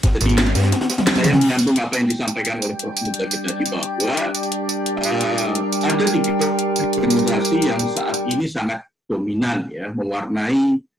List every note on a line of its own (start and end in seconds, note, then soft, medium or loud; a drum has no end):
0.03 kick loud
0.03 snare loud
0.03 closed hi-hat medium
0.12 snare soft
0.20 0.54 G#1 loud
0.20 closed hi-hat medium
0.20 tambourine medium
0.29 closed hi-hat soft
0.29 tambourine soft
0.37 snare loud
0.37 closed hi-hat medium
0.37 closed hi-hat loud
0.47 snare soft
0.47 closed hi-hat soft
0.55 0.72 G2 loud
0.55 snare medium
0.55 closed hi-hat medium
0.55 tambourine medium
0.59 snare medium
0.59 closed hi-hat medium
0.63 snare loud
0.63 closed hi-hat medium
0.72 snare loud
0.72 closed hi-hat medium
0.72 high tom medium
0.81 snare loud
0.81 closed hi-hat medium
0.81 high tom medium
0.90 snare loud
0.90 closed hi-hat medium
0.90 tambourine medium
0.98 snare loud
0.98 closed hi-hat soft
0.98 closed hi-hat medium
0.98 mid tom medium
1.07 snare loud
1.07 closed hi-hat loud
1.07 closed hi-hat medium
1.07 mid tom medium
1.15 snare loud
1.15 closed hi-hat soft
1.15 closed hi-hat medium
1.15 mid tom medium
1.15 tambourine soft
1.24 snare loud
1.24 closed hi-hat medium
1.24 mid tom loud
1.24 tambourine medium
1.32 snare loud
1.32 closed hi-hat medium
1.32 mid tom medium
1.41 8.40 G3 medium
1.41 8.40 D4 medium
1.41 8.40 G4 medium
1.41 4.16 G5 medium
1.41 closed hi-hat medium
1.41 crash medium
1.59 closed hi-hat medium
1.59 tambourine medium
1.67 closed hi-hat soft
1.67 tambourine soft
1.76 closed hi-hat medium
1.93 closed hi-hat medium
1.93 tambourine medium
2.10 closed hi-hat medium
2.28 closed hi-hat medium
2.28 tambourine medium
2.45 closed hi-hat medium
2.62 closed hi-hat medium
2.62 tambourine medium
2.79 closed hi-hat medium
2.97 closed hi-hat medium
2.97 tambourine medium
3.05 closed hi-hat soft
3.05 tambourine soft
3.14 closed hi-hat medium
3.31 closed hi-hat medium
3.31 tambourine medium
3.48 closed hi-hat medium
3.66 closed hi-hat medium
3.66 tambourine medium
3.83 closed hi-hat medium
4.00 closed hi-hat medium
4.00 tambourine medium
4.17 6.92 A#4 medium
4.17 closed hi-hat medium
4.35 closed hi-hat medium
4.35 tambourine medium
4.43 closed hi-hat soft
4.43 tambourine soft
4.52 closed hi-hat medium
4.69 closed hi-hat medium
4.69 tambourine medium
4.86 closed hi-hat medium
5.03 closed hi-hat medium
5.03 tambourine medium
5.21 closed hi-hat medium
5.38 closed hi-hat medium
5.38 tambourine medium
5.55 closed hi-hat medium
5.72 closed hi-hat medium
5.72 tambourine medium
5.81 closed hi-hat soft
5.81 tambourine soft
5.90 closed hi-hat medium
6.07 closed hi-hat medium
6.07 tambourine medium
6.24 closed hi-hat medium
6.41 closed hi-hat medium
6.41 tambourine medium
6.59 closed hi-hat medium
6.76 closed hi-hat medium
6.76 tambourine medium
6.93 8.40 G5 medium
6.93 closed hi-hat medium
7.10 closed hi-hat medium
7.10 tambourine medium
7.19 closed hi-hat soft
7.19 tambourine soft
7.28 closed hi-hat medium
7.45 closed hi-hat medium
7.45 tambourine medium
7.62 closed hi-hat medium
7.79 closed hi-hat medium
7.79 tambourine medium
7.97 closed hi-hat medium
8.14 closed hi-hat medium
8.14 tambourine medium
8.31 closed hi-hat medium